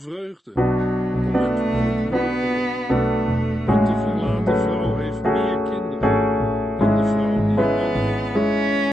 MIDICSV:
0, 0, Header, 1, 4, 480
1, 0, Start_track
1, 0, Tempo, 779221
1, 347, Time_signature, 4, 2, 24, 8
1, 5493, End_track
2, 0, Start_track
2, 0, Title_t, "Grand piano"
2, 0, Program_c, 0, 0
2, 352, Note_on_c, 0, 62, 51
2, 353, Note_on_c, 0, 47, 53
2, 353, Note_on_c, 0, 59, 51
2, 354, Note_on_c, 0, 66, 54
2, 356, Note_on_c, 0, 71, 58
2, 470, Control_c, 0, 64, 127
2, 806, Note_off_c, 0, 59, 0
2, 806, Note_off_c, 0, 62, 0
2, 807, Note_off_c, 0, 66, 0
2, 808, Note_off_c, 0, 71, 0
2, 825, Note_on_c, 0, 59, 55
2, 825, Note_on_c, 0, 66, 43
2, 826, Note_on_c, 0, 62, 48
2, 830, Note_on_c, 0, 74, 57
2, 1045, Note_off_c, 0, 47, 0
2, 1282, Note_off_c, 0, 59, 0
2, 1282, Note_off_c, 0, 66, 0
2, 1283, Note_off_c, 0, 62, 0
2, 1285, Note_off_c, 0, 74, 0
2, 1306, Note_on_c, 0, 59, 52
2, 1310, Note_on_c, 0, 62, 39
2, 1310, Note_on_c, 0, 66, 40
2, 1313, Note_on_c, 0, 71, 57
2, 1763, Note_off_c, 0, 59, 0
2, 1764, Note_off_c, 0, 66, 0
2, 1765, Note_off_c, 0, 62, 0
2, 1766, Note_off_c, 0, 71, 0
2, 1784, Note_on_c, 0, 59, 57
2, 1784, Note_on_c, 0, 66, 48
2, 1785, Note_on_c, 0, 62, 50
2, 1786, Note_on_c, 0, 69, 57
2, 2241, Note_off_c, 0, 59, 0
2, 2242, Note_off_c, 0, 62, 0
2, 2242, Note_off_c, 0, 66, 0
2, 2243, Note_off_c, 0, 69, 0
2, 2268, Note_on_c, 0, 56, 60
2, 2270, Note_on_c, 0, 61, 52
2, 2270, Note_on_c, 0, 66, 55
2, 2271, Note_on_c, 0, 68, 62
2, 2272, Note_on_c, 0, 45, 51
2, 2274, Control_c, 0, 64, 0
2, 2378, Control_c, 0, 64, 127
2, 2724, Note_off_c, 0, 56, 0
2, 2725, Note_off_c, 0, 61, 0
2, 2725, Note_off_c, 0, 66, 0
2, 2725, Note_off_c, 0, 68, 0
2, 2753, Note_on_c, 0, 57, 57
2, 2753, Note_on_c, 0, 61, 47
2, 2754, Note_on_c, 0, 66, 52
2, 2754, Note_on_c, 0, 71, 60
2, 2965, Note_off_c, 0, 45, 0
2, 3206, Note_off_c, 0, 57, 0
2, 3206, Note_off_c, 0, 61, 0
2, 3207, Note_off_c, 0, 66, 0
2, 3207, Note_off_c, 0, 71, 0
2, 3232, Note_on_c, 0, 57, 56
2, 3232, Note_on_c, 0, 61, 55
2, 3236, Note_on_c, 0, 66, 56
2, 3237, Note_on_c, 0, 68, 62
2, 3685, Note_off_c, 0, 57, 0
2, 3686, Note_off_c, 0, 61, 0
2, 3688, Note_off_c, 0, 66, 0
2, 3688, Note_off_c, 0, 68, 0
2, 3712, Note_on_c, 0, 61, 62
2, 3714, Note_on_c, 0, 57, 67
2, 3715, Note_on_c, 0, 68, 69
2, 3716, Note_on_c, 0, 66, 57
2, 4166, Note_off_c, 0, 61, 0
2, 4167, Note_off_c, 0, 57, 0
2, 4167, Note_off_c, 0, 68, 0
2, 4168, Note_off_c, 0, 66, 0
2, 4192, Note_on_c, 0, 44, 51
2, 4192, Note_on_c, 0, 61, 51
2, 4194, Control_c, 0, 64, 0
2, 4194, Note_on_c, 0, 56, 64
2, 4197, Note_on_c, 0, 64, 54
2, 4198, Note_on_c, 0, 68, 59
2, 4306, Control_c, 0, 64, 127
2, 4646, Note_off_c, 0, 56, 0
2, 4646, Note_off_c, 0, 61, 0
2, 4648, Note_off_c, 0, 64, 0
2, 4649, Note_off_c, 0, 68, 0
2, 4665, Note_on_c, 0, 56, 52
2, 4665, Note_on_c, 0, 61, 47
2, 4667, Note_on_c, 0, 64, 53
2, 4669, Note_on_c, 0, 71, 60
2, 4885, Note_off_c, 0, 44, 0
2, 5122, Note_off_c, 0, 56, 0
2, 5122, Note_off_c, 0, 61, 0
2, 5123, Note_off_c, 0, 64, 0
2, 5124, Note_off_c, 0, 71, 0
2, 5144, Note_on_c, 0, 56, 51
2, 5144, Note_on_c, 0, 61, 48
2, 5144, Note_on_c, 0, 64, 45
2, 5146, Note_on_c, 0, 68, 54
2, 5493, Note_off_c, 0, 56, 0
2, 5493, Note_off_c, 0, 61, 0
2, 5493, Note_off_c, 0, 64, 0
2, 5493, Note_off_c, 0, 68, 0
2, 5493, End_track
3, 0, Start_track
3, 0, Title_t, "Cello"
3, 0, Program_c, 1, 42
3, 350, Note_on_c, 1, 54, 68
3, 832, Note_on_c, 1, 57, 85
3, 842, Note_off_c, 1, 54, 0
3, 1310, Note_off_c, 1, 57, 0
3, 1315, Note_on_c, 1, 59, 88
3, 1796, Note_on_c, 1, 57, 76
3, 1805, Note_off_c, 1, 59, 0
3, 2272, Note_on_c, 1, 56, 66
3, 2281, Note_off_c, 1, 57, 0
3, 2517, Note_on_c, 1, 54, 68
3, 2526, Note_off_c, 1, 56, 0
3, 2992, Note_off_c, 1, 54, 0
3, 4189, Note_on_c, 1, 56, 70
3, 4676, Note_on_c, 1, 59, 81
3, 4685, Note_off_c, 1, 56, 0
3, 5150, Note_on_c, 1, 61, 95
3, 5159, Note_off_c, 1, 59, 0
3, 5493, Note_off_c, 1, 61, 0
3, 5493, End_track
4, 0, Start_track
4, 0, Title_t, "Double bass"
4, 0, Program_c, 2, 43
4, 344, Note_on_c, 2, 35, 67
4, 681, Note_off_c, 2, 35, 0
4, 704, Note_on_c, 2, 35, 71
4, 1041, Note_off_c, 2, 35, 0
4, 1067, Note_on_c, 2, 35, 69
4, 1762, Note_off_c, 2, 35, 0
4, 1789, Note_on_c, 2, 35, 76
4, 2011, Note_off_c, 2, 35, 0
4, 2024, Note_on_c, 2, 28, 72
4, 2249, Note_off_c, 2, 28, 0
4, 2264, Note_on_c, 2, 33, 74
4, 2601, Note_off_c, 2, 33, 0
4, 2625, Note_on_c, 2, 33, 77
4, 2962, Note_off_c, 2, 33, 0
4, 2985, Note_on_c, 2, 33, 69
4, 3682, Note_off_c, 2, 33, 0
4, 3705, Note_on_c, 2, 32, 73
4, 3929, Note_off_c, 2, 32, 0
4, 3945, Note_on_c, 2, 33, 61
4, 4169, Note_off_c, 2, 33, 0
4, 4185, Note_on_c, 2, 32, 70
4, 4522, Note_off_c, 2, 32, 0
4, 4540, Note_on_c, 2, 32, 75
4, 4879, Note_off_c, 2, 32, 0
4, 4903, Note_on_c, 2, 32, 82
4, 5493, Note_off_c, 2, 32, 0
4, 5493, End_track
0, 0, End_of_file